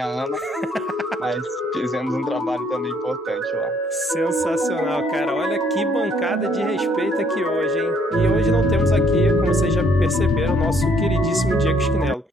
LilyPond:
<<
  \new Staff \with { instrumentName = "Pipe organ" } { \time 3/4 \key e \mixolydian \tempo 4 = 89 << { a'16 gis'16 a'16 e'16 fis'16 gis'16 a'16 b'16 a'16 gis'16 fis'8 | e'16 d'16 e'16 fis'16 gis'16 a'8 b'16 cis''4 | b'4 e''4 cis''4 | b'8 a'8 b'8 cis''8 dis''16 cis''16 b'16 a'16 |
cis''2 d''4~ | d''4 e''4 cis''4 | } \\ { r2. | r2. | e'16 dis'16 e'16 b16 cis'16 dis'16 e'16 fis'16 e'16 dis'16 cis'8 | b16 a16 b16 cis'16 dis'16 e'8 fis'16 gis'4 |
e'4 gis'4 fis'4 | e'8 d'8 e'8 fis'8 gis'16 fis'16 e'16 d'16 | } >> }
  \new Staff \with { instrumentName = "Pipe organ" } { \clef bass \time 3/4 \key e \mixolydian r2. | r2. | r2. | r2. |
<a,, a,>16 <gis,, gis,>16 <a,, a,>16 <e,, e,>16 <fis,, fis,>16 <gis,, gis,>16 <a,, a,>16 <b,, b,>16 <a,, a,>16 <gis,, gis,>16 <fis,, fis,>8 | <e,, e,>16 <d,, d,>16 <e,, e,>16 <fis,, fis,>16 <gis,, gis,>16 <a,, a,>8 <b,, b,>16 <cis, cis>4 | }
>>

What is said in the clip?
a Ana. mas fizemos um trabalho também importante lá. Sensacional, cara. Olha que bancada de respeito aqui hoje, hein? E hoje não temos aqui, como vocês já perceberam, o nosso queridíssimo Diego Esquinelo.